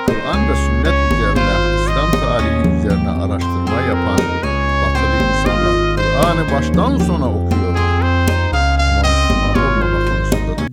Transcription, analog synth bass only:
0.33 1.06 C#2 loud
1.10 2.32 G#1 medium
2.39 2.86 D#2 loud
2.89 3.13 D#2 medium
3.15 4.37 F2 medium
4.43 5.16 C#2 loud
5.20 6.41 G#1 medium
6.47 7.20 D#2 loud
7.24 8.46 F2 medium
8.52 9.25 C#2 loud
9.29 10.51 G#1 medium
10.57 10.68 D#2 loud

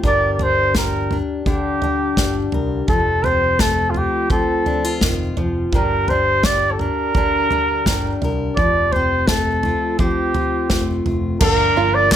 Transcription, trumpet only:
0.07 0.33 D5 medium
0.33 0.44 D5 soft
0.42 0.77 C5 medium
0.77 1.18 A#4 medium
1.48 2.50 G4 medium
2.89 3.26 A4 medium
3.25 3.62 C5 medium
3.60 3.92 A4 medium
3.90 3.99 F4 medium
3.97 4.31 G4 medium
4.32 4.98 A4 medium
5.75 6.10 A#4 medium
6.09 6.46 C5 medium
6.45 6.73 D5 medium
6.71 6.81 A4 soft
6.79 8.21 A#4 medium
8.56 8.94 D5 medium
8.92 9.29 C5 medium
9.28 9.99 A4 medium
10.00 11.02 G4 medium
11.41 11.96 A#4 medium
11.94 12.11 D5 medium
12.12 12.16 D5 loud

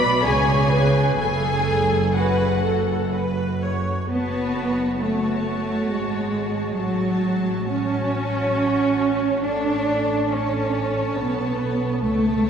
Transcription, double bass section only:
0.00 0.24 B1 medium
0.23 1.19 C#2 medium
1.19 3.85 F#1 medium
4.10 5.85 F#1 medium
5.89 6.74 G#1 medium
6.76 9.40 A1 medium
9.43 11.13 A1 medium
11.17 12.01 B1 medium
12.03 12.49 C#2 medium

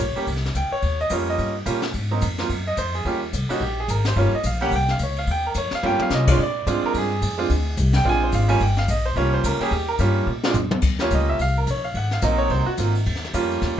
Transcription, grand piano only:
0.00 0.15 C#5 medium
0.16 0.26 G3 medium
0.16 0.26 A#3 medium
0.16 0.26 C#4 medium
0.16 0.26 G4 medium
0.56 0.72 G5 medium
0.72 0.98 C#5 medium
1.01 1.11 D#5 loud
1.10 1.51 G3 medium
1.10 1.52 A#3 medium
1.10 1.52 C#4 medium
1.10 1.52 F4 medium
1.10 1.28 C#5 medium
1.29 1.54 D#5 loud
1.66 1.81 G3 medium
1.66 1.81 A#3 medium
1.66 1.81 C#4 medium
1.66 1.81 F4 medium
2.11 2.21 F#3 medium
2.11 2.21 A#3 medium
2.11 2.21 C4 medium
2.11 2.21 D#4 medium
2.39 2.48 F#3 medium
2.39 2.49 A#3 medium
2.39 2.49 C4 medium
2.39 2.49 F4 medium
2.67 2.78 D#5 loud
2.78 2.94 C5 medium
2.95 3.05 G#4 medium
3.05 3.20 G3 medium
3.05 3.20 A#3 medium
3.05 3.20 C#4 medium
3.05 3.21 F4 medium
3.05 3.17 G4 medium
3.49 3.59 G3 medium
3.49 3.60 A#3 medium
3.49 3.60 C#4 medium
3.49 3.60 D#4 medium
3.49 3.61 F#4 medium
3.63 3.78 G4 medium
3.80 3.89 G#4 medium
3.90 4.05 A#4 medium
4.08 4.17 C5 medium
4.16 4.31 G3 medium
4.16 4.31 A#3 medium
4.16 4.31 C#4 medium
4.16 4.32 F4 medium
4.16 4.34 C#5 medium
4.35 4.45 D#5 medium
4.46 4.61 F5 medium
4.61 4.71 G3 medium
4.61 4.71 A#3 medium
4.61 4.71 C#4 medium
4.61 4.71 G4 loud
4.61 4.72 F#5 loud
4.76 4.90 G5 loud
4.91 5.00 F5 medium
5.03 5.18 C#5 medium
5.19 5.28 F5 medium
5.31 5.46 G5 loud
5.47 5.56 A#4 medium
5.58 5.73 C#5 medium
5.75 5.84 F5 loud
5.83 6.24 G3 medium
5.83 6.24 A#3 medium
5.83 6.24 C#4 medium
5.83 6.24 F4 medium
5.83 6.01 G5 loud
6.02 6.12 F5 loud
6.14 6.29 D#5 medium
6.28 6.38 G#3 medium
6.28 6.38 C4 medium
6.28 6.38 D4 medium
6.28 6.38 F4 loud
6.28 6.37 C#5 medium
6.38 6.40 C#5 medium
6.43 6.82 D5 medium
6.67 7.08 G#3 medium
6.67 7.08 C4 medium
6.67 7.08 D4 medium
6.67 7.08 F4 medium
6.86 6.95 A#4 loud
6.98 7.76 G#4 medium
7.38 7.48 G#3 medium
7.38 7.49 C4 medium
7.38 7.49 D4 medium
7.38 7.49 F4 medium
7.96 8.06 G5 loud
8.05 8.46 G#3 medium
8.05 8.46 C4 medium
8.05 8.46 D4 medium
8.05 8.47 F4 medium
8.09 8.23 G#5 loud
8.24 8.34 C5 medium
8.34 8.50 F5 loud
8.48 8.59 G3 medium
8.48 8.60 A#3 medium
8.48 8.60 C#4 medium
8.48 8.60 F4 medium
8.48 8.61 G#5 loud
8.62 8.78 G5 medium
8.79 8.89 F5 loud
8.90 9.06 D#5 medium
9.06 9.16 C5 medium
9.16 9.57 G3 medium
9.16 9.57 A#3 medium
9.16 9.58 C#4 medium
9.16 9.58 F4 medium
9.16 9.33 C#5 loud
9.34 9.44 C5 medium
9.45 9.61 A#4 medium
9.60 9.71 G3 medium
9.60 9.71 A#3 medium
9.60 9.71 C#4 medium
9.60 9.71 G4 medium
9.60 9.73 G#4 medium
9.73 9.89 G4 medium
9.88 9.95 A#4 loud
9.99 10.27 G3 medium
9.99 10.28 A#3 medium
9.99 10.28 C#4 medium
9.99 10.28 F4 medium
10.44 10.54 G#3 medium
10.44 10.54 C4 medium
10.44 10.55 D4 medium
10.44 10.55 F4 loud
11.00 11.36 G3 medium
11.00 11.37 A#3 medium
11.00 11.37 C#4 medium
11.00 11.37 F4 medium
11.00 11.12 C#5 medium
11.14 11.28 D#5 medium
11.29 11.39 E5 medium
11.41 11.56 F5 loud
11.58 11.67 A#4 medium
11.71 11.85 C#5 medium
11.84 11.95 F5 medium
11.97 12.12 F#5 medium
12.13 12.23 F5 medium
12.22 12.63 F#3 medium
12.22 12.63 A#3 medium
12.22 12.63 C4 medium
12.22 12.64 D#4 medium
12.22 12.39 D#5 medium
12.38 12.49 C#5 loud
12.51 12.67 C5 medium
12.66 12.73 F#4 medium
12.78 12.93 F#3 medium
12.78 12.93 A#3 medium
12.78 12.93 C4 medium
12.78 12.93 F4 medium
13.34 13.74 G3 medium
13.34 13.75 A#3 medium
13.34 13.75 C#4 medium
13.34 13.75 F4 loud

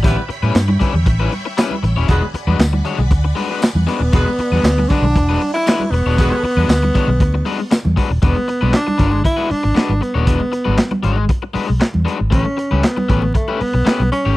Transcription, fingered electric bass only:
0.04 0.15 A1 loud
0.29 muted fingered electric bass stroke soft
0.43 0.53 A2 medium
0.55 0.76 G2 loud
0.94 1.04 E2 medium
1.06 1.27 A1 medium
1.83 1.94 A1 medium
1.97 2.07 D#1 medium
2.09 2.20 E1 loud
2.34 muted fingered electric bass stroke soft
2.47 2.57 E2 loud
2.59 2.80 D2 medium
2.98 3.11 B1 medium
3.11 3.32 D2 loud
3.75 3.85 E2 loud
4.00 4.10 D#1 medium
4.13 4.24 E1 loud
4.38 muted fingered electric bass stroke soft
4.52 4.62 E2 loud
4.63 4.85 D2 medium
5.02 5.13 B1 loud
5.15 5.36 E1 medium
5.92 6.03 E1 medium
6.06 6.18 D#1 medium
6.18 6.29 E1 loud
6.43 muted fingered electric bass stroke soft
6.57 6.67 E2 loud
6.68 6.90 D2 medium
7.08 7.18 B1 medium
7.20 7.41 D2 medium
7.86 7.95 E2 medium
8.11 8.20 D#1 medium
8.23 8.34 E1 loud
8.63 8.72 B1 medium
8.99 9.20 G1 medium
9.51 muted fingered electric bass stroke medium
9.65 9.74 G#1 medium
9.89 9.99 G#1 medium
10.15 10.27 D#1 medium
10.27 10.38 E1 medium
10.67 10.77 G#1 medium
11.04 11.25 G#1 medium
11.55 muted fingered electric bass stroke soft
11.70 11.79 B1 medium
11.95 12.05 E2 medium
12.21 12.30 G#1 medium
12.32 12.43 A1 loud
12.72 12.82 C#2 loud
13.09 13.30 A1 medium
13.61 muted fingered electric bass stroke soft
13.74 13.84 B1 medium
13.86 muted fingered electric bass stroke soft
14.00 14.10 B1 medium
14.26 14.36 G#1 medium

